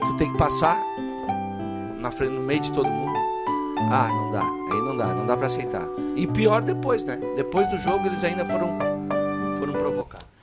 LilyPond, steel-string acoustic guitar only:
\new Staff \with { instrumentName = "Steel-string acoustic guitar" } { \time 4/4 \key g \major \tempo 4 = 96 << { e'8 g'4 c'4 e'4 g'8 | fis'8 a'4 d'4 fis'4 a'8 | fis'8 b'4 d'4 fis'4 b'8 | r4 b8 d'4 b4 d'8 | } \\ { c4 r4 g,4 r4 | d4 r4 a,4 r4 | b,4 r4 b,4 r4 | g,8 g4. d4 g4 | } >> }